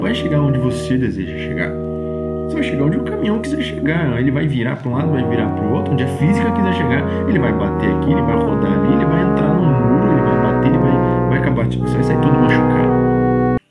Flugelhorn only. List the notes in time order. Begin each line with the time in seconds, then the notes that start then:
0.02 D5
1.24 D#5
4.91 F#4
6.19 C#4
8.49 D#4
8.87 F4
9.23 F#4
9.61 D#4
11.81 G#4
12.18 F#4
12.54 G#4
12.89 F#4